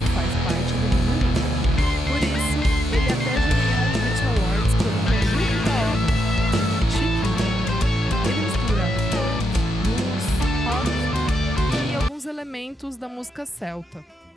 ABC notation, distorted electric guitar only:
X:1
M:4/4
L:1/8
Q:"Swing" 1/4=139
K:A
V:1 name="Distorted electric guitar" clef=bass
[E,,B,,E,]6- [E,,B,,E,] [E,,B,,E,] | [D,A,D]6- [D,A,D] [D,A,D] | [A,,E,A,]6- [A,,E,A,] [A,,E,A,] | [A,,E,A,]6- [A,,E,A,] [A,,E,A,] |
[A,,E,] [A,,E,] [A,,F,] [A,,F,] [A,,E,] [A,,E,] [A,,F,] [A,,F,] | [A,,E,] [A,,E,] [A,,F,] [A,,F,] [A,,E,] [A,,E,] [A,,F,] [A,,F,] | [D,A,] [D,A,] [D,B,] [D,B,] [D,A,] [D,A,] [D,B,] [D,B,] |]